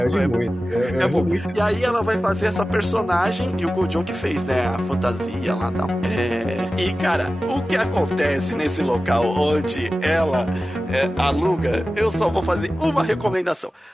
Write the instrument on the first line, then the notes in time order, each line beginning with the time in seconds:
synth arpeggio sound
0.06 F#2
0.20 F#2
0.34 F#3
0.48 F#2
0.62 F#2
0.75 A#3
0.89 F#2
1.03 F#3
1.17 F#2
1.31 F#2
1.45 F#3
1.59 F#2
1.73 F#2
1.87 A#3
2.01 F#2
2.14 F#3
2.28 F#2
2.42 F#2
2.56 F#3
2.70 F#2
2.84 F#2
2.98 A#3
3.11 F#2
3.25 F#3
3.39 F#2
3.53 F#2
3.67 F#3
3.81 F#2
3.95 F#2
4.09 A#3
4.23 F#2
4.36 F#3
4.50 F#2
4.65 F#2
4.78 F#3
4.92 F#2
5.06 F#2
5.20 A#3
5.34 F#2
5.47 F#3
5.61 F#2
5.75 F#2
5.89 F#3
6.03 F#2
6.17 F#2
6.31 A#3
6.45 F#2
6.59 F#3
6.72 F#2
6.86 F#2
7.00 F#3
7.14 F#2
7.28 F#2
7.42 A#3
7.56 F#2
7.69 F#3
7.83 F#2
7.97 F#2
8.11 F#3
8.25 F#2
8.39 F#2
8.53 A#3
8.67 F#2
8.80 F#3
8.94 F#2
9.08 F#2
9.22 F#3
9.36 F#2
9.50 F#2
9.64 A#3
9.78 F#2
9.92 F#3
10.06 F#2
10.19 F#2
10.33 F#3
10.47 F#2
10.61 F#2
10.75 A#3
10.89 F#2
11.03 F#3
11.17 E2
11.31 E2
11.45 E3
11.58 E2
11.72 E2
11.86 G#3
12.00 E2
12.14 E3
12.28 E2
12.42 E2
12.56 G#2
12.70 E2
12.84 E3
12.98 E3
13.12 B2
13.26 B2